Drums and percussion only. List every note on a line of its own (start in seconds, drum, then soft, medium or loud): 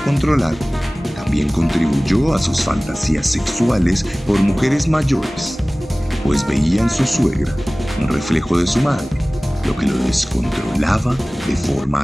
0.07 snare medium
0.07 high conga medium
0.16 kick loud
0.16 closed hi-hat medium
0.16 ride medium
0.16 tambourine medium
0.29 kick loud
0.29 tambourine soft
0.39 closed hi-hat medium
0.39 tambourine soft
0.51 snare medium
0.51 tambourine soft
0.61 snare loud
0.61 closed hi-hat medium
0.61 ride medium
0.61 tambourine medium
0.61 high conga loud
0.73 snare loud
0.73 closed hi-hat medium
0.73 tambourine soft
0.73 low conga medium
0.83 clap loud
0.83 closed hi-hat medium
0.83 tambourine soft
0.95 closed hi-hat soft
1.05 snare loud
1.05 closed hi-hat medium
1.05 ride medium
1.05 tambourine medium
1.05 low conga loud
1.17 snare soft
1.17 tambourine soft
1.27 kick loud
1.27 closed hi-hat medium
1.27 tambourine soft
1.27 high conga loud
1.40 snare medium
1.49 kick medium
1.49 closed hi-hat medium
1.49 ride medium
1.49 tambourine medium
1.61 tambourine soft
1.71 snare loud
1.71 clap loud
1.71 closed hi-hat medium
1.71 tambourine soft
1.84 snare medium
1.84 high conga medium
1.93 snare loud
1.93 closed hi-hat medium
1.93 ride medium
1.93 tambourine medium
2.05 snare loud
2.05 closed hi-hat medium
2.05 tambourine soft
2.15 kick loud
2.15 closed hi-hat medium
2.15 tambourine soft
2.28 closed hi-hat soft
2.28 tambourine soft
2.37 closed hi-hat medium
2.37 ride medium
2.37 tambourine medium
2.37 high conga loud
2.50 tambourine soft
2.59 snare loud
2.59 clap loud
2.59 closed hi-hat medium
2.59 tambourine soft
2.71 snare soft
2.71 low conga medium
2.81 closed hi-hat medium
2.81 ride medium
2.81 tambourine medium
2.94 snare soft
2.94 tambourine soft
3.03 kick loud
3.03 closed hi-hat loud
3.03 tambourine soft
3.03 high conga loud
3.16 snare soft
3.25 kick loud
3.25 closed hi-hat medium
3.25 ride medium
3.25 tambourine medium
3.38 snare soft
3.38 tambourine soft
3.47 snare loud
3.47 clap loud
3.47 open hi-hat medium
3.47 tambourine soft
3.60 snare medium
3.60 high conga medium
3.69 kick medium
3.69 closed hi-hat medium
3.69 ride medium
3.69 tambourine medium
3.82 kick loud
3.82 tambourine soft
3.92 closed hi-hat loud
3.92 tambourine soft
4.04 snare soft
4.04 ride soft
4.04 tambourine soft
4.13 snare soft
4.13 closed hi-hat medium
4.13 ride medium
4.13 tambourine medium
4.13 high conga medium
4.26 snare soft
4.26 tambourine soft
4.26 low conga medium
4.35 clap loud
4.35 closed hi-hat medium
4.35 tambourine soft
4.48 closed hi-hat soft
4.57 snare loud
4.57 closed hi-hat medium
4.57 ride medium
4.57 tambourine medium
4.57 low conga medium
4.70 snare soft
4.70 tambourine soft
4.80 kick loud
4.80 closed hi-hat medium
4.80 tambourine soft
4.80 high conga loud
4.92 snare medium
5.02 kick medium
5.02 closed hi-hat medium
5.02 ride medium
5.02 tambourine medium
5.15 tambourine soft
5.24 snare loud
5.24 clap loud
5.24 closed hi-hat medium
5.24 tambourine soft
5.37 snare medium
5.37 high conga medium
5.46 closed hi-hat medium
5.46 ride medium
5.46 tambourine medium
5.58 kick loud
5.58 tambourine soft
5.68 kick loud
5.68 closed hi-hat medium
5.68 tambourine soft
5.80 closed hi-hat soft
5.80 tambourine soft
5.90 closed hi-hat medium
5.90 ride medium
5.90 tambourine medium
5.90 high conga medium
6.02 tambourine soft
6.12 snare loud
6.12 clap loud
6.12 closed hi-hat medium
6.12 tambourine soft
6.25 snare soft
6.25 low conga medium
6.34 closed hi-hat medium
6.34 ride medium
6.34 tambourine medium
6.47 snare soft
6.47 tambourine soft
6.56 kick loud
6.56 closed hi-hat medium
6.56 tambourine soft
6.56 high conga medium
6.70 snare soft
6.78 kick medium
6.78 closed hi-hat medium
6.78 ride medium
6.78 tambourine medium
6.91 snare soft
6.91 tambourine soft
7.01 snare loud
7.01 clap loud
7.01 open hi-hat medium
7.01 tambourine soft
7.14 snare medium
7.14 high conga medium
7.22 kick loud
7.22 closed hi-hat medium
7.22 ride medium
7.22 tambourine medium
7.35 kick loud
7.35 tambourine soft
7.45 closed hi-hat medium
7.45 tambourine soft
7.57 snare soft
7.57 tambourine soft
7.67 snare loud
7.67 closed hi-hat medium
7.67 ride medium
7.67 tambourine medium
7.67 high conga medium
7.79 snare loud
7.79 closed hi-hat medium
7.79 tambourine soft
7.79 low conga medium
7.89 clap loud
7.89 closed hi-hat medium
7.89 tambourine soft
8.01 closed hi-hat soft
8.11 snare loud
8.11 closed hi-hat medium
8.11 ride medium
8.11 tambourine medium
8.11 low conga medium
8.23 snare soft
8.23 tambourine soft
8.32 kick loud
8.32 closed hi-hat medium
8.32 tambourine soft
8.32 high conga medium
8.46 snare medium
8.55 kick loud
8.55 closed hi-hat medium
8.55 ride medium
8.55 tambourine medium
8.67 tambourine soft
8.76 snare loud
8.76 clap loud
8.76 closed hi-hat loud
8.76 tambourine soft
8.89 snare medium
8.89 high conga medium
8.99 closed hi-hat medium
8.99 ride medium
8.99 tambourine medium
9.11 kick medium
9.11 tambourine soft
9.20 kick loud
9.20 closed hi-hat medium
9.20 tambourine soft
9.33 closed hi-hat soft
9.33 tambourine soft
9.43 closed hi-hat medium
9.43 ride medium
9.43 tambourine medium
9.43 high conga medium
9.56 tambourine soft
9.65 snare loud
9.65 clap loud
9.65 closed hi-hat medium
9.65 tambourine soft
9.77 snare soft
9.77 low conga medium
9.87 snare medium
9.87 closed hi-hat medium
9.87 ride medium
9.87 tambourine medium
9.93 snare medium
9.93 closed hi-hat medium
10.00 snare medium
10.00 closed hi-hat medium
10.00 tambourine soft
10.04 snare medium
10.04 closed hi-hat medium
10.09 kick loud
10.09 closed hi-hat medium
10.09 tambourine soft
10.09 high conga medium
10.22 snare soft
10.22 tambourine soft
10.31 kick loud
10.31 closed hi-hat medium
10.31 ride loud
10.31 tambourine medium
10.44 snare soft
10.44 tambourine soft
10.52 snare loud
10.52 clap loud
10.52 open hi-hat medium
10.52 tambourine soft
10.66 snare medium
10.66 high conga medium
10.75 kick loud
10.75 closed hi-hat medium
10.75 ride medium
10.75 tambourine medium
10.88 kick medium
10.88 tambourine soft
10.97 closed hi-hat medium
10.97 tambourine soft
11.10 snare medium
11.10 tambourine soft
11.19 snare loud
11.19 closed hi-hat medium
11.19 ride medium
11.19 tambourine medium
11.19 high conga medium
11.25 snare loud
11.25 closed hi-hat medium
11.32 snare medium
11.32 closed hi-hat medium
11.32 tambourine soft
11.32 low conga medium
11.37 snare medium
11.37 closed hi-hat medium
11.41 clap loud
11.41 closed hi-hat medium
11.41 tambourine soft
11.55 closed hi-hat soft
11.63 snare loud
11.63 closed hi-hat medium
11.63 ride medium
11.63 tambourine medium
11.63 low conga medium
11.76 snare soft
11.76 tambourine soft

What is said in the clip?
controlar, también contribuyó a sus fantasías sexuales por mujeres mayores, pues veía en su suegra un reflejo de su madre, lo que lo descontrolaba de forma